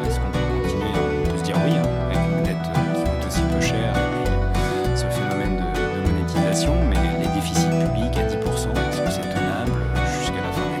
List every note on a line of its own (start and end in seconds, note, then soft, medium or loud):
0.00 0.22 B1 medium
0.00 0.61 B2 medium
0.00 0.20 B3 medium
0.00 0.31 B4 medium
0.04 0.47 F#4 medium
0.04 0.66 B4 medium
0.21 0.61 B3 medium
0.33 0.59 B1 medium
0.33 0.49 D3 medium
0.33 0.43 B3 loud
0.33 0.50 B3 loud
0.33 0.50 D4 loud
0.33 0.44 F#4 loud
0.33 0.66 F#4 medium
0.33 0.48 F#4 loud
0.33 0.63 B4 medium
0.33 0.44 D5 loud
0.33 0.44 F#5 loud
0.50 0.64 D4 soft
0.50 0.63 F#4 medium
0.50 0.91 F#4 medium
0.64 0.89 C#2 medium
0.64 1.21 F#2 loud
0.64 0.90 A4 medium
0.64 0.83 B4 loud
0.64 1.07 B4 medium
0.81 1.21 B3 medium
0.81 0.95 A4 loud
0.94 1.20 D2 medium
0.94 1.23 D3 medium
0.94 1.04 B3 medium
0.94 1.23 B3 medium
0.94 1.24 D4 medium
0.94 1.24 F#4 soft
0.94 1.04 F#4 medium
0.94 1.24 F#4 loud
0.94 1.25 A4 medium
0.94 1.24 B4 medium
0.94 1.04 D5 medium
0.94 1.04 F#5 loud
1.10 1.24 B4 medium
1.23 1.60 E2 medium
1.23 1.82 E2 medium
1.23 1.67 E4 medium
1.23 1.52 B4 medium
1.41 1.70 B3 medium
1.54 1.70 E3 loud
1.54 1.70 G3 medium
1.54 1.64 B3 loud
1.54 1.71 B3 medium
1.54 1.64 E4 loud
1.54 1.69 E4 loud
1.54 1.97 G4 medium
1.54 1.64 B4 loud
1.54 1.70 D5 medium
1.54 1.64 G5 loud
1.70 2.30 B3 medium
1.70 1.84 B3 soft
1.70 1.83 E4 medium
1.70 1.83 D5 loud
1.83 2.21 B1 medium
1.83 2.41 B2 medium
1.83 2.27 E4 medium
1.83 2.15 E5 medium
2.01 2.41 G4 medium
2.13 2.42 E3 medium
2.13 2.43 G3 medium
2.13 2.24 B3 medium
2.13 2.43 B3 medium
2.13 2.24 E4 loud
2.13 2.44 E4 medium
2.13 3.33 B4 medium
2.13 2.24 B4 medium
2.13 2.44 F#5 medium
2.13 2.24 G5 medium
2.30 2.60 B3 medium
2.44 2.80 E2 medium
2.44 3.02 E2 medium
2.44 2.87 E4 medium
2.44 2.72 E5 medium
2.60 2.89 B3 medium
2.74 2.90 E3 medium
2.74 2.91 G3 loud
2.74 2.84 B3 loud
2.74 2.91 B3 loud
2.74 2.84 E4 loud
2.74 2.90 E4 loud
2.74 3.17 G4 medium
2.74 2.84 B4 loud
2.74 3.05 D5 medium
2.74 2.84 G5 loud
2.90 3.50 B3 medium
2.90 3.05 B3 soft
2.90 3.04 E4 medium
3.03 3.30 D2 medium
3.03 3.62 B2 loud
3.03 3.47 E4 medium
3.03 3.22 E5 medium
3.20 3.61 G4 medium
3.20 3.36 C#5 medium
3.34 3.60 C#2 medium
3.34 3.63 E3 medium
3.34 3.64 G3 medium
3.34 3.44 B3 loud
3.34 3.64 B3 medium
3.34 3.44 E4 medium
3.34 3.64 E4 loud
3.34 4.25 B4 medium
3.34 3.44 B4 medium
3.34 3.52 B4 medium
3.34 3.45 G5 loud
3.51 3.94 B3 medium
3.51 3.57 E5 medium
3.64 4.01 B1 medium
3.64 4.22 B2 medium
3.64 4.07 F#4 medium
3.64 3.95 D5 loud
3.81 4.22 F#3 medium
3.94 4.23 D3 medium
3.94 4.04 B3 loud
3.94 4.71 B3 medium
3.94 4.24 B3 loud
3.94 4.24 D4 loud
3.94 4.04 F#4 loud
3.94 4.24 F#4 loud
3.94 4.23 C#5 medium
3.94 4.04 D5 loud
3.94 4.04 F#5 loud
4.11 4.40 F#4 medium
4.24 4.61 F#1 medium
4.24 4.83 F#2 loud
4.24 4.54 B4 medium
4.24 4.53 B4 loud
4.42 4.82 F#4 medium
4.54 4.70 D3 medium
4.54 4.64 B3 medium
4.54 4.71 B3 medium
4.54 4.71 D4 medium
4.54 4.65 F#4 loud
4.54 4.70 F#4 loud
4.54 4.82 B4 loud
4.54 5.45 B4 medium
4.54 4.65 D5 loud
4.54 4.65 F#5 loud
4.71 5.14 B3 medium
4.71 4.85 D4 medium
4.71 4.84 F#4 medium
4.84 5.21 B1 medium
4.84 5.42 B2 medium
4.84 5.28 F#4 medium
4.84 5.12 D5 loud
5.01 5.42 F#3 medium
5.14 5.43 D3 medium
5.14 5.25 B3 loud
5.14 5.91 B3 medium
5.14 5.44 B3 medium
5.14 5.44 D4 medium
5.14 5.25 F#4 loud
5.14 5.44 F#4 medium
5.14 5.25 D5 loud
5.14 5.25 F#5 loud
5.31 5.60 F#4 medium
5.31 5.72 F#5 loud
5.44 5.81 F#1 medium
5.44 6.02 F#2 medium
5.44 5.74 B4 medium
5.61 6.02 F#4 medium
5.74 6.03 D3 medium
5.74 5.85 B3 medium
5.74 6.04 B3 medium
5.74 6.04 D4 medium
5.74 5.85 F#4 loud
5.74 6.04 F#4 loud
5.74 6.06 A4 loud
5.74 6.95 B4 medium
5.74 5.85 D5 medium
5.74 5.85 F#5 loud
5.91 6.21 B3 medium
6.05 6.41 E2 medium
6.05 6.62 E2 loud
6.05 6.48 E4 medium
6.05 6.37 B4 medium
6.21 6.51 B3 medium
6.34 6.63 E3 medium
6.34 6.64 G3 medium
6.34 6.45 B3 medium
6.34 6.64 B3 loud
6.34 6.45 E4 loud
6.34 6.64 E4 loud
6.34 6.78 G4 medium
6.34 6.45 B4 loud
6.34 6.51 D5 medium
6.34 6.45 G5 loud
6.52 7.12 B3 medium
6.52 6.66 D5 loud
6.65 7.02 B1 medium
6.65 7.23 B2 loud
6.65 7.08 E4 medium
6.65 6.94 E5 loud
6.82 7.23 G4 medium
6.95 7.24 E3 medium
6.95 7.24 G3 medium
6.95 7.05 B3 medium
6.95 7.25 B3 medium
6.95 7.05 E4 medium
6.95 7.25 E4 loud
6.95 7.71 B4 medium
6.95 7.05 B4 loud
6.95 7.23 F#5 loud
6.95 7.05 G5 loud
7.12 7.25 B3 medium
7.24 7.62 E2 medium
7.24 7.83 E2 medium
7.24 7.55 B3 medium
7.24 7.40 G5 loud
7.42 7.56 E5 medium
7.55 7.84 E3 loud
7.55 7.84 G3 medium
7.55 7.65 B3 loud
7.55 7.85 B3 medium
7.55 7.84 B3 loud
7.55 7.65 E4 loud
7.55 7.85 E4 loud
7.55 7.65 B4 loud
7.55 7.71 F#5 loud
7.55 7.65 G5 loud
7.71 8.01 B4 medium
7.71 8.17 E5 loud
7.85 8.22 B1 medium
7.85 8.14 G2 loud
7.85 8.45 B3 medium
8.02 8.32 B4 medium
8.15 8.44 A2 medium
8.15 8.26 B3 loud
8.15 8.45 E4 medium
8.15 8.26 E4 medium
8.15 8.46 A4 loud
8.15 8.26 B4 loud
8.15 8.26 G5 loud
8.32 8.76 B4 medium
8.45 8.82 B1 medium
8.45 9.03 B2 medium
8.45 8.92 B3 medium
8.45 8.77 B4 loud
8.75 9.04 D3 loud
8.75 9.04 B3 medium
8.75 8.85 B3 loud
8.75 9.05 D4 loud
8.75 8.86 F#4 loud
8.75 9.05 F#4 loud
8.75 9.95 B4 medium
8.75 8.92 D5 medium
8.75 8.86 D5 loud
8.75 8.86 F#5 loud
8.92 9.22 B3 medium
8.92 9.06 D5 loud
9.06 9.43 F#1 medium
9.06 9.63 F#2 loud
9.06 9.36 F#4 medium
9.06 9.22 E5 loud
9.22 9.65 B3 medium
9.22 9.36 D5 loud
9.35 9.51 D3 loud
9.35 9.46 B3 medium
9.35 9.52 B3 medium
9.35 9.52 D4 medium
9.35 9.51 F#4 medium
9.35 9.46 F#4 loud
9.35 9.50 F#4 medium
9.35 9.67 C#5 loud
9.35 9.46 D5 loud
9.35 9.46 F#5 loud
9.52 9.66 D4 medium
9.52 9.65 F#4 medium
9.52 9.81 F#4 medium
9.65 10.03 B1 medium
9.65 10.24 B2 loud
9.65 10.09 B3 medium
9.65 10.53 B4 medium
9.82 10.23 F#4 medium
9.95 10.24 D3 medium
9.95 10.06 B3 loud
9.95 10.25 B3 medium
9.95 10.25 D4 medium
9.95 10.28 F#4 medium
9.95 10.06 F#4 loud
9.95 10.26 F#4 loud
9.95 10.39 B4 medium
9.95 10.06 D5 loud
9.95 10.06 F#5 loud
10.12 10.41 B3 medium
10.26 10.63 F#1 medium
10.26 10.80 F#2 loud
10.26 10.55 F#4 medium
10.26 10.45 B4 loud
10.43 10.80 B3 medium
10.43 10.58 A4 loud
10.55 10.80 D3 medium
10.55 10.80 B3 medium
10.55 10.66 B3 medium
10.55 10.80 D4 loud
10.55 10.66 F#4 medium
10.55 10.72 F#4 medium
10.55 10.80 F#4 medium
10.55 10.80 B4 medium
10.55 10.66 D5 medium
10.55 10.66 F#5 loud
10.73 10.80 F#4 medium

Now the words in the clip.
Est-ce qu'on peut continuer? On peut se dire oui, hein, avec une dette euh, qui coûte aussi peu cher et puis euh, ce phénomène de, monétisation. Mais les déficits publics à 10%, est-ce que c'est tenable euh, jusqu'à la fin des